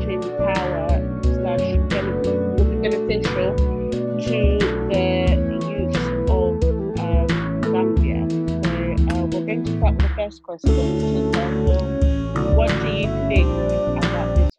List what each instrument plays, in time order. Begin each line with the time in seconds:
Already playing: steel-string acoustic guitar B2 A3 D4 F#4, reed electric piano D4 F#4 A4 B4, soft synth lead D5
0.21 steel-string acoustic guitar B2 A3 D4, closed hi-hat
0.25 steel-string acoustic guitar F#4
0.37 fingered electric bass B1, steel-string acoustic guitar A3 D4 F#4, soft synth lead D5
0.55 fingered electric bass D2, steel-string acoustic guitar B2 A3 D4 F#4, snare, closed hi-hat
0.88 fingered electric bass B1, steel-string acoustic guitar B2 A3 D4 F#4, soft synth lead C#5, kick, closed hi-hat
1.23 fingered electric bass B2, kick, closed hi-hat
1.38 steel-string acoustic guitar D4 F#4
1.43 steel-string acoustic guitar A3
1.55 fingered electric bass F#2, steel-string acoustic guitar B2 A3 D4, closed hi-hat
1.59 steel-string acoustic guitar F#4
1.72 steel-string acoustic guitar A3 D4 F#4, kick
1.90 fingered electric bass F#1, steel-string acoustic guitar B2 A3 D4 F#4, soft synth lead B4, snare, closed hi-hat
2.22 fingered electric bass F#2, steel-string acoustic guitar B2 A3, reed electric piano D4 F#4 A4, closed hi-hat
2.26 steel-string acoustic guitar D4 F#4, reed electric piano D5
2.57 fingered electric bass B1, steel-string acoustic guitar B2 A3 D4 F#4, soft synth lead A4, kick, closed hi-hat
2.91 steel-string acoustic guitar B2 A3 D4 F#4, closed hi-hat
3.07 fingered electric bass B1, steel-string acoustic guitar A3 D4 F#4
3.24 fingered electric bass F#1, steel-string acoustic guitar B2 A3 D4 F#4, soft synth lead B4, snare, closed hi-hat
3.58 fingered electric bass B1, steel-string acoustic guitar B2 A3 D4 F#4, kick, closed hi-hat
3.92 fingered electric bass B2, soft synth lead D5, closed hi-hat
4.07 steel-string acoustic guitar D4 F#4
4.11 steel-string acoustic guitar A3
4.24 steel-string acoustic guitar B2 A3 D4 F#4, fingered electric bass B2, closed hi-hat
4.40 steel-string acoustic guitar D4 F#4, kick
4.44 steel-string acoustic guitar A3
4.58 fingered electric bass B1, steel-string acoustic guitar B2 A3 D4 F#4, soft synth lead A4, snare, closed hi-hat
4.91 fingered electric bass E2, steel-string acoustic guitar E3 A3 B3, reed electric piano B3 E4 G4, soft synth lead C#5, closed hi-hat
4.96 steel-string acoustic guitar E4, reed electric piano B4
5.01 reed electric piano A4
5.25 steel-string acoustic guitar E3 A3 B3 E4, kick, closed hi-hat
5.59 steel-string acoustic guitar E3 A3 B3, closed hi-hat
5.63 steel-string acoustic guitar E4
5.75 fingered electric bass E2, steel-string acoustic guitar B3 E4
5.80 steel-string acoustic guitar A3
5.93 fingered electric bass B1, steel-string acoustic guitar E3 A3 B3 E4, soft synth lead B4, snare, closed hi-hat
6.26 fingered electric bass E2, steel-string acoustic guitar E3 A3 B3, soft synth lead A4, kick, closed hi-hat
6.30 steel-string acoustic guitar E4
6.61 fingered electric bass E3, soft synth lead B4, kick, closed hi-hat
6.70 soft synth lead A4
6.77 steel-string acoustic guitar B3 E4, soft synth lead G4
6.81 steel-string acoustic guitar A3
6.89 soft synth lead A4
6.94 fingered electric bass A2, steel-string acoustic guitar E3 A3 B3 E4, soft synth lead B4, closed hi-hat
7.11 steel-string acoustic guitar B3 E4, kick
7.15 steel-string acoustic guitar A3
7.29 fingered electric bass A1, steel-string acoustic guitar E3 A3 B3 E4, soft synth lead C#5, snare, closed hi-hat
7.61 fingered electric bass A2, steel-string acoustic guitar E3 A3, reed electric piano B3 E4 A4, soft synth lead A4, closed hi-hat
7.66 steel-string acoustic guitar B3 E4, reed electric piano B4
7.96 fingered electric bass E2, steel-string acoustic guitar E3 A3 B3 E4, soft synth lead E4, kick, closed hi-hat
8.29 steel-string acoustic guitar E3 A3 B3, closed hi-hat
8.34 steel-string acoustic guitar E4
8.46 fingered electric bass E2, steel-string acoustic guitar A3 B3 E4, closed hi-hat
8.63 fingered electric bass B1, steel-string acoustic guitar E3 A3 B3 E4, snare, closed hi-hat
8.97 fingered electric bass E2, steel-string acoustic guitar E3 A3 B3, kick, closed hi-hat
9.01 steel-string acoustic guitar E4
9.15 closed hi-hat
9.32 fingered electric bass E3, closed hi-hat
9.47 steel-string acoustic guitar B3 E4
9.51 steel-string acoustic guitar A3
9.64 fingered electric bass A2, steel-string acoustic guitar E3 A3 B3, closed hi-hat
9.68 steel-string acoustic guitar E4
9.81 steel-string acoustic guitar A3 B3 E4, kick
9.99 kick, snare
10.64 fingered electric bass D2, steel-string acoustic guitar D3 A3 C#4, reed electric piano C#4 E4 F#4, soft synth lead A4, kick, crash, ride
10.68 steel-string acoustic guitar F#4, reed electric piano A4
11.00 soft synth lead A4, ride
11.16 steel-string acoustic guitar C#4 F#4
11.20 steel-string acoustic guitar A3
11.33 steel-string acoustic guitar D3 A3 C#4 F#4, snare, clap, ride
11.67 fingered electric bass C#2, steel-string acoustic guitar A3 C#4, soft synth lead C#5, kick, ride
11.71 steel-string acoustic guitar F#4
12.02 fingered electric bass A1, kick, ride
12.33 fingered electric bass B1, reed electric piano C#3 E4 F#4 A4, steel-string acoustic guitar D3 A3 C#4, soft synth lead D5, ride
12.38 steel-string acoustic guitar F#4
12.51 steel-string acoustic guitar C#4 F#4, kick
12.55 steel-string acoustic guitar A3
12.68 fingered electric bass A1, steel-string acoustic guitar D3 A3 F#4, snare, clap, ride
13.01 fingered electric bass G1, steel-string acoustic guitar D3 A3 C#4 F#4, soft synth lead E5, ride
13.19 steel-string acoustic guitar A3 C#4 F#4
13.34 fingered electric bass A#1, steel-string acoustic guitar A#2 G3 C4, reed electric piano D4 F4 G4, kick, ride
13.38 steel-string acoustic guitar D4, reed electric piano C5, soft synth lead D5
13.69 ride
13.86 fingered electric bass A#1, steel-string acoustic guitar C4 D4
13.90 steel-string acoustic guitar G3
14.01 steel-string acoustic guitar A#2 G3 C4, snare, clap, ride
14.06 steel-string acoustic guitar D4
14.36 fingered electric bass G1, steel-string acoustic guitar A#2 G3 C4, kick, ride
14.40 steel-string acoustic guitar D4